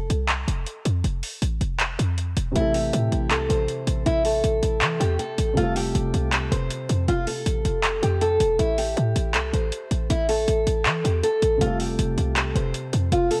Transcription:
0.10 808-style bass C2, closed hi-hat
0.29 clap, closed hi-hat
0.48 808-style bass F1, closed hi-hat
0.67 closed hi-hat
0.86 808-style bass F2, closed hi-hat
1.04 808-style bass F1, closed hi-hat
1.23 open hi-hat
1.42 808-style bass A1, closed hi-hat
1.61 808-style bass F1, closed hi-hat
1.80 clap, closed hi-hat
1.99 808-style bass F2, closed hi-hat
2.18 closed hi-hat
2.36 808-style bass E1, closed hi-hat
2.51 grand piano C3 E3
2.55 808-style bass A1, grand piano A3 E4, steel-string acoustic guitar E4, closed hi-hat
2.60 grand piano A4
2.74 steel-string acoustic guitar G4, open hi-hat
2.93 808-style bass A2, closed hi-hat
3.12 808-style bass A1, closed hi-hat
3.30 808-style bass C2, steel-string acoustic guitar A4, clap, closed hi-hat
3.50 808-style bass A1, steel-string acoustic guitar C5, closed hi-hat
3.69 closed hi-hat
3.87 808-style bass A1, closed hi-hat
4.06 808-style bass A1, steel-string acoustic guitar E4, closed hi-hat
4.25 steel-string acoustic guitar A4, open hi-hat
4.44 808-style bass A1, closed hi-hat
4.63 808-style bass A1, closed hi-hat
4.81 808-style bass E3, clap, closed hi-hat
5.00 808-style bass E2, steel-string acoustic guitar G4, closed hi-hat
5.19 steel-string acoustic guitar A4, closed hi-hat
5.38 808-style bass A1, closed hi-hat
5.54 808-style bass F1, grand piano C3 G3, steel-string acoustic guitar F4, closed hi-hat
5.58 grand piano A3 F4
5.62 grand piano A4
5.76 steel-string acoustic guitar G4, open hi-hat
5.95 808-style bass F1, closed hi-hat
6.14 808-style bass C2, closed hi-hat
6.32 steel-string acoustic guitar A4, clap, closed hi-hat
6.52 808-style bass F1, steel-string acoustic guitar C5, closed hi-hat
6.70 closed hi-hat
6.89 808-style bass F2, closed hi-hat
7.08 808-style bass F1, steel-string acoustic guitar F4, closed hi-hat
7.27 steel-string acoustic guitar A4, open hi-hat
7.46 808-style bass A1, closed hi-hat
7.65 808-style bass F1, closed hi-hat
7.83 clap, closed hi-hat
8.03 808-style bass F2, steel-string acoustic guitar G4, closed hi-hat
8.21 steel-string acoustic guitar A4, closed hi-hat
8.40 808-style bass E1, closed hi-hat
8.59 808-style bass A1, steel-string acoustic guitar E4, closed hi-hat
8.78 steel-string acoustic guitar G4, open hi-hat
8.97 808-style bass A2, closed hi-hat
9.16 808-style bass A1, closed hi-hat
9.34 808-style bass C2, steel-string acoustic guitar A4, clap, closed hi-hat
9.54 808-style bass A1, steel-string acoustic guitar C5, closed hi-hat
9.72 closed hi-hat
9.91 808-style bass A1, closed hi-hat
10.10 808-style bass A1, steel-string acoustic guitar E4, closed hi-hat
10.29 steel-string acoustic guitar A4, open hi-hat
10.48 808-style bass A1, closed hi-hat
10.67 808-style bass A1, closed hi-hat
10.85 808-style bass E3, clap, closed hi-hat
11.04 808-style bass E2, steel-string acoustic guitar G4, closed hi-hat
11.23 steel-string acoustic guitar A4, closed hi-hat
11.42 808-style bass A1, closed hi-hat
11.58 808-style bass F1, grand piano C3 G3, steel-string acoustic guitar F4, closed hi-hat
11.62 grand piano A3 F4
11.66 grand piano A4
11.80 steel-string acoustic guitar G4, open hi-hat
11.99 808-style bass F1, closed hi-hat
12.18 808-style bass C2, closed hi-hat
12.36 steel-string acoustic guitar A4, clap, closed hi-hat
12.55 808-style bass F1, steel-string acoustic guitar C5, closed hi-hat
12.74 closed hi-hat
12.93 808-style bass F2, closed hi-hat
13.12 808-style bass F1, steel-string acoustic guitar F4, closed hi-hat
13.31 steel-string acoustic guitar A4, open hi-hat

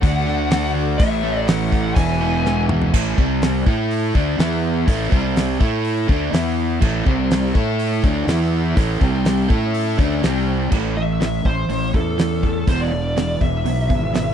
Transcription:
Already playing: lead electric guitar F#5
0.02 fingered electric bass D2, overdriven electric guitar D3 A3 D4 F#4, tonewheel organ A3 F#4 D5, kick, open hi-hat
0.26 overdriven electric guitar D4, snare
0.50 overdriven electric guitar A3, snare, open hi-hat
0.75 overdriven electric guitar D3
0.98 fingered electric bass A1, overdriven electric guitar A2 E3 A3 C#4, tonewheel organ A3 E4 C#5, lead electric guitar E5, kick, open hi-hat
1.02 overdriven electric guitar E4
1.24 overdriven electric guitar A3
1.47 overdriven electric guitar E3, lead electric guitar F#5, snare, open hi-hat
1.71 overdriven electric guitar A3, kick
1.95 fingered electric bass E1, overdriven electric guitar E2 B2 E3 G#3, tonewheel organ G#3 E4 B4, lead electric guitar G#5, kick, open hi-hat
1.99 overdriven electric guitar B3 E4
2.21 overdriven electric guitar B3
2.46 overdriven electric guitar G#3, snare
2.69 overdriven electric guitar E3, mid tom
2.82 floor tom
2.93 fingered electric bass A1, overdriven electric guitar A2 E3 A3, kick, crash
3.17 fingered electric bass C2, overdriven electric guitar C3 G3 C4, kick
3.42 snare, open hi-hat
3.66 fingered electric bass A2, overdriven electric guitar A3 E4 A4, kick
3.91 open hi-hat
4.14 fingered electric bass D2, overdriven electric guitar D3 A3 D4, kick
4.38 fingered electric bass E2, overdriven electric guitar E3 B3 E4, snare, open hi-hat
4.88 fingered electric bass A1, overdriven electric guitar A2 E3 A3, kick, open hi-hat
5.11 fingered electric bass C2, overdriven electric guitar C3 G3 C4, kick
5.36 snare, open hi-hat
5.60 fingered electric bass A2, overdriven electric guitar A3 E4 A4, kick
5.85 open hi-hat
6.09 fingered electric bass D2, overdriven electric guitar D3 A3 D4, kick
6.33 fingered electric bass E2, overdriven electric guitar E3 B3 E4, snare, open hi-hat
6.82 fingered electric bass A1, overdriven electric guitar A2 E3 A3, kick, crash
7.06 fingered electric bass C2, overdriven electric guitar C3 G3 C4, tonewheel organ G3 C4 C5, kick
7.31 snare, open hi-hat
7.54 fingered electric bass A2, tonewheel organ A3 E4 C#5, overdriven electric guitar A3 E4 A4, kick
7.79 open hi-hat
8.04 fingered electric bass D2, overdriven electric guitar D3 A3 D4, kick
8.27 fingered electric bass E2, overdriven electric guitar E3 B3 E4, tonewheel organ B3 E4 E5, snare, open hi-hat
8.77 fingered electric bass A1, overdriven electric guitar A2 E3 A3, kick, open hi-hat
9.01 fingered electric bass C2, overdriven electric guitar C3 G3 C4, tonewheel organ C4 G4 G5, kick
9.25 snare, open hi-hat
9.49 fingered electric bass A2, overdriven electric guitar A3 E4 A4, tonewheel organ C#4 A4 E5, kick
9.74 open hi-hat
9.98 fingered electric bass D2, overdriven electric guitar D3 A3 D4, kick
10.22 fingered electric bass C2, overdriven electric guitar C3 G3 C4, tonewheel organ C4 G4 G5, snare, open hi-hat
10.71 fingered electric bass A1, overdriven electric guitar A2 E3 A3, tonewheel organ A3 C#4 B5, kick, crash
10.96 overdriven electric guitar A2 E3, lead electric guitar E5
11.20 overdriven electric guitar A2 E3, snare, open hi-hat
11.45 fingered electric bass A1, overdriven electric guitar A2 E3, lead electric guitar C5, kick
11.68 fingered electric bass A1, overdriven electric guitar A2 E3, open hi-hat
11.94 fingered electric bass E2, overdriven electric guitar A2 E3, lead electric guitar A4, kick
12.18 overdriven electric guitar A2 E3, snare, open hi-hat
12.43 overdriven electric guitar A2 E3, kick
12.66 fingered electric bass E1, overdriven electric guitar E2 B2 E3, tonewheel organ G#3 E4 B4, lead electric guitar C5, kick, open hi-hat
12.81 lead electric guitar D5
12.91 overdriven electric guitar E2 B2
13.16 overdriven electric guitar E2 B2, snare, open hi-hat
13.41 fingered electric bass E1, overdriven electric guitar E2 B2, lead electric guitar E5, kick
13.65 fingered electric bass B1, overdriven electric guitar E2 B2, open hi-hat
13.89 fingered electric bass G#1, overdriven electric guitar E2 B2, kick
14.14 overdriven electric guitar E2 B2, snare, open hi-hat

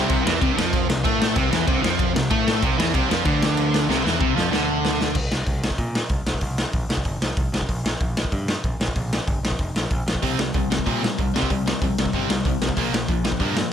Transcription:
0.08 picked electric bass C2, distorted electric guitar C3, kick, crash
0.25 picked electric bass E2, distorted electric guitar E3, snare
0.41 picked electric bass C2, distorted electric guitar C3, kick, crash
0.57 picked electric bass F2, distorted electric guitar F3, snare
0.73 kick, crash
0.89 picked electric bass C2, distorted electric guitar C3, snare
1.04 picked electric bass A2, distorted electric guitar A3, kick, crash
1.22 snare
1.36 picked electric bass C2, distorted electric guitar C3, kick, crash
1.52 picked electric bass E2, distorted electric guitar E3, snare
1.67 picked electric bass C2, distorted electric guitar C3, kick, crash
1.83 picked electric bass F2, distorted electric guitar F3, snare
1.99 kick, crash
2.15 picked electric bass C2, distorted electric guitar C3, snare
2.30 picked electric bass A2, distorted electric guitar A3, kick, crash
2.48 snare
2.63 picked electric bass C2, distorted electric guitar C3, kick, crash
2.78 picked electric bass E2, distorted electric guitar E3, snare
2.93 picked electric bass C2, distorted electric guitar C3, kick, crash
3.10 picked electric bass F2, distorted electric guitar F3, snare
3.25 picked electric bass D2, distorted electric guitar D3, kick, crash
3.43 snare
3.57 crash
3.74 snare
3.88 picked electric bass C2, distorted electric guitar C3, snare
4.05 picked electric bass E2, distorted electric guitar E3, snare
4.20 picked electric bass C2, distorted electric guitar C3, kick
4.36 picked electric bass F2, distorted electric guitar F3, snare
4.52 picked electric bass D2, distorted electric guitar D3, snare
4.85 snare
5.01 snare
5.15 picked electric bass C2, kick, crash
5.31 picked electric bass C2, snare
5.46 picked electric bass C2, kick, open hi-hat
5.64 snare
5.70 kick
5.78 picked electric bass A#2, kick, open hi-hat
5.95 snare
6.09 picked electric bass C2, kick, open hi-hat
6.26 picked electric bass C2, snare
6.34 kick
6.41 picked electric bass C2, kick, open hi-hat
6.58 snare
6.73 picked electric bass A#1, kick, open hi-hat
6.89 picked electric bass C2, snare
6.97 kick
7.05 picked electric bass G1, kick, open hi-hat
7.21 picked electric bass C2, snare
7.37 picked electric bass C2, kick, open hi-hat
7.52 picked electric bass C2, snare
7.61 kick
7.69 picked electric bass A#1, kick, open hi-hat
7.84 picked electric bass A#1, snare
8.00 picked electric bass A#1, kick, open hi-hat
8.17 snare
8.24 kick
8.32 picked electric bass G2, kick, open hi-hat
8.48 snare
8.64 picked electric bass A#1, kick, open hi-hat
8.80 picked electric bass A#1, snare
8.88 kick
8.95 picked electric bass A#1, kick, open hi-hat
9.13 snare
9.27 picked electric bass G1, kick, open hi-hat
9.43 picked electric bass A#1, snare
9.51 kick
9.59 picked electric bass F1, kick, open hi-hat
9.75 picked electric bass A#1, snare
9.90 picked electric bass A#1, kick, open hi-hat
10.06 picked electric bass A#1, snare
10.15 kick
10.22 picked electric bass C2, distorted electric guitar C3 G3 C4, kick, open hi-hat
10.38 picked electric bass C2, distorted electric guitar C3 G3, snare
10.54 picked electric bass C2, distorted electric guitar C3 G3, kick, open hi-hat
10.70 distorted electric guitar C3 G3, snare
10.79 kick
10.86 picked electric bass A#2, distorted electric guitar C3 G3 C4, kick, open hi-hat
11.02 distorted electric guitar C3 G3, snare
11.18 picked electric bass C2, distorted electric guitar C3 G3, kick, open hi-hat
11.34 picked electric bass C2, distorted electric guitar C3 G3 C4, snare
11.42 kick
11.50 picked electric bass C2, distorted electric guitar C3 G3, kick, open hi-hat
11.66 distorted electric guitar C3 G3, snare
11.81 picked electric bass A#1, distorted electric guitar C3 G3, kick, open hi-hat
11.98 picked electric bass C2, distorted electric guitar C3 G3, snare
12.05 kick
12.13 picked electric bass G1, distorted electric guitar C3 G3 C4, kick, open hi-hat
12.29 picked electric bass C2, distorted electric guitar C3 G3, snare
12.45 picked electric bass C2, distorted electric guitar C3 G3, kick, open hi-hat
12.62 picked electric bass C2, distorted electric guitar C3 G3, snare
12.69 kick
12.76 picked electric bass A#1, distorted electric guitar A#2 F3 A#3, kick, open hi-hat
12.93 picked electric bass A#1, distorted electric guitar A#2 F3, snare
13.08 picked electric bass A#1, distorted electric guitar A#2 F3, kick, open hi-hat
13.24 distorted electric guitar A#2 F3, snare
13.32 kick
13.40 picked electric bass G2, distorted electric guitar A#2 F3 A#3, kick, open hi-hat
13.56 distorted electric guitar A#2 F3, snare

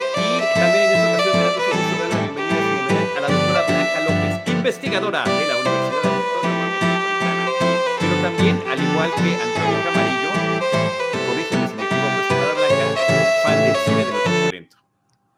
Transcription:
0.02 fiddle C5
0.14 steel-string acoustic guitar F3 C4 E4 A4, fiddle D5
0.40 fiddle E5
0.55 steel-string acoustic guitar F3 C4 E4 A4
0.94 steel-string acoustic guitar F3 C4 E4 A4
1.19 fiddle D5
1.33 steel-string acoustic guitar F3 C4 E4 A4
1.58 fiddle B4
1.71 steel-string acoustic guitar A2 E3 G3 C4 E4 A4, fiddle A4
2.11 steel-string acoustic guitar A2 E3 G3 C4 E4 A4
2.37 fiddle G4
2.49 steel-string acoustic guitar A2 E3 G3 C4 E4 A4
2.89 steel-string acoustic guitar A2 E3 G3 C4 E4 A4, fiddle B4
3.16 fiddle C5
3.28 steel-string acoustic guitar G2 D3 F3 B3 D4 G4, fiddle D5
3.56 fiddle E5
3.67 steel-string acoustic guitar G2 D3 F3 B3 D4 G4
4.08 steel-string acoustic guitar G2 D3 F3 B3 D4 G4
4.46 steel-string acoustic guitar G2 D3 F3 B3 D4 G4
4.85 steel-string acoustic guitar C3 G3 B3 E4 G4
5.25 steel-string acoustic guitar C3 G3 B3 E4 G4, fiddle D5
5.65 steel-string acoustic guitar C3 G3 B3 E4 G4, fiddle C5
5.91 fiddle B4
6.03 steel-string acoustic guitar C3 G3 B3 E4 G4
6.43 steel-string acoustic guitar F3 C4 E4 A4, fiddle G4
6.81 steel-string acoustic guitar F3 C4 E4 A4
7.20 steel-string acoustic guitar F3 C4 E4 A4
7.47 fiddle C5
7.60 steel-string acoustic guitar F3 C4 E4 A4
7.86 fiddle B4
7.99 steel-string acoustic guitar G2 D3 F3 B3 D4 G4, fiddle A4
8.38 steel-string acoustic guitar G2 D3 F3 B3 D4 G4
8.65 fiddle G4
8.77 steel-string acoustic guitar G2 D3 F3 B3 D4 G4, fiddle A4
9.04 fiddle B4
9.13 steel-string acoustic guitar G2, fiddle G#4
9.17 steel-string acoustic guitar D3 F3 B3 D4 G4, fiddle A4
9.55 steel-string acoustic guitar A2 E3 G3 C4 E4 A4, fiddle G#4
9.73 fiddle G4
9.94 steel-string acoustic guitar A2 E3 G3 C4 E4 A4
10.34 steel-string acoustic guitar A2 E3 G3 C4 E4 A4
10.60 fiddle C5
10.72 steel-string acoustic guitar A2 E3 G3 C4 E4 A4
11.00 fiddle B4
11.13 steel-string acoustic guitar C3 G3 B3 E4 G4, fiddle A4
11.52 steel-string acoustic guitar C3 G3 B3 E4 G4
11.78 fiddle G4
11.91 steel-string acoustic guitar C3 G3 B3 E4 G4
12.30 steel-string acoustic guitar C3 G3 B3 E4 G4, fiddle B4
12.56 fiddle C5
12.69 steel-string acoustic guitar A2 C#3 E3 A3 C#4 G4, fiddle C#5
12.96 fiddle E5
13.08 steel-string acoustic guitar A2 C#3 E3 A3 C#4 G4
13.47 steel-string acoustic guitar A2 C#3 E3 A3 C#4 G4
13.74 fiddle C#5
13.86 steel-string acoustic guitar A2 C#3 E3 A3 C#4 G4
14.12 fiddle B4
14.24 steel-string acoustic guitar D3 F3 C4 D4 A4, fiddle A4

